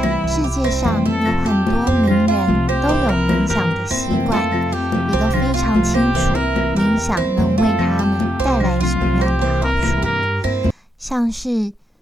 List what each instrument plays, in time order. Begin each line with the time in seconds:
Already playing: upright bass C2, trumpet E4
0.03 nylon-string guitar C3 E3 G3 C4 E4, cuban tres E4, high conga, claves
0.24 upright bass C2, high conga
0.44 cuban tres G4, muted nylon-string guitar stroke, high conga
0.64 nylon-string guitar G3 C4 E4, cuban tres C4, high conga, claves
0.84 upright bass F2, nylon-string guitar C3 E3 G3 C4 E4, high conga
1.05 nylon-string guitar G3 C4 E4, cuban tres A4, trumpet A4, high conga
1.25 nylon-string guitar C3 F3 A3 C4 F4, high conga, claves
1.46 nylon-string guitar A3 C4 F4, trumpet G4, cuban tres A4, high conga
1.66 nylon-string guitar C3 F3 A3 C4 F4, high conga
1.87 upright bass F2, cuban tres C4, high conga
2.06 trumpet F4, muted nylon-string guitar stroke, high conga, low conga, claves
2.27 nylon-string guitar A3 C4 F4, cuban tres F4, trumpet F4, high conga
2.47 upright bass C2, nylon-string guitar C3 F3 A3 C4 F4, high conga
2.68 nylon-string guitar A3 C4 F4, trumpet G4, cuban tres C5, claves
2.88 nylon-string guitar C3 E3 A#3 C4 E4, cuban tres C4, high conga
3.08 nylon-string guitar A#3 C4 E4, cuban tres E4, trumpet A#4, high conga
3.28 nylon-string guitar C3 E3 A#3 C4 E4, high conga, claves
3.49 upright bass G2, cuban tres G4, trumpet A#4, high conga
3.70 muted nylon-string guitar stroke, high conga
3.90 upright bass G2, nylon-string guitar A#3 C4 E4, cuban tres C4, high conga, claves
4.11 upright bass F2, nylon-string guitar C3 E3 A#3 C4 E4, high conga
4.31 nylon-string guitar A#3 C4 E4, cuban tres F4, trumpet A4, high conga
4.51 nylon-string guitar C3 F3 A3 C4 F4, high conga, claves
4.72 nylon-string guitar A3 C4 F4, trumpet G4, cuban tres A4, high conga
4.92 nylon-string guitar C3 F3 A3 C4 F4, high conga
5.13 upright bass C2, cuban tres C4, high conga
5.34 trumpet F4, muted nylon-string guitar stroke, high conga, low conga, claves
5.54 nylon-string guitar A3 C4 F4, cuban tres F4, trumpet F4, high conga
5.74 upright bass C2, nylon-string guitar C3 F3 A3 C4 F4, high conga
5.94 nylon-string guitar A3 C4 F4, trumpet G4, cuban tres C5, high conga, claves
6.14 nylon-string guitar C3 E3 A#3 C4 E4, cuban tres C4, high conga
6.34 nylon-string guitar A#3 C4 E4, cuban tres E4, trumpet A#4, high conga
6.55 nylon-string guitar C3 E3 A#3 C4 E4, high conga, claves
6.76 upright bass E2, cuban tres G4, trumpet A#4, high conga
6.96 muted nylon-string guitar stroke, high conga
7.16 upright bass E2, nylon-string guitar A#3 C4 E4, cuban tres C4, high conga, claves
7.37 upright bass F2, nylon-string guitar C3 E3 A#3 C4 E4, high conga
7.58 nylon-string guitar A#3 C4 E4, cuban tres F4, trumpet A4, high conga
7.78 nylon-string guitar C3 F3 A3 C4 F4, high conga, claves
7.99 nylon-string guitar A3 C4 F4, trumpet G4, cuban tres A4, high conga
8.19 nylon-string guitar C3 F3 A3 C4 F4, high conga
8.39 upright bass C2, cuban tres C4, high conga
8.60 trumpet F4, muted nylon-string guitar stroke, high conga, low conga, claves
8.80 nylon-string guitar A3 C4 F4, cuban tres F4, trumpet F4, high conga, low conga
9.00 upright bass C2, nylon-string guitar C3 F3 A3 C4 F4, high conga
9.20 nylon-string guitar A3 C4 F4, trumpet G4, cuban tres C5, claves
9.42 nylon-string guitar C3 E3 A#3 C4 E4, cuban tres C4, high conga
9.61 nylon-string guitar A#3 C4 E4, cuban tres E4, trumpet A#4, high conga
9.82 nylon-string guitar C3 E3 A#3 C4 E4, high conga, claves
10.03 upright bass G2, cuban tres G4, trumpet A#4, high conga
10.22 muted nylon-string guitar stroke, high conga
10.44 upright bass G2, nylon-string guitar A#3 C4 E4, cuban tres C4, high conga, claves
10.63 upright bass F2, nylon-string guitar C3 E3 A#3 C4 E4, high conga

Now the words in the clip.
世界上有很多名人都有冥想的习惯，也都非常清楚冥想能为他们带来什么样的好处，像是。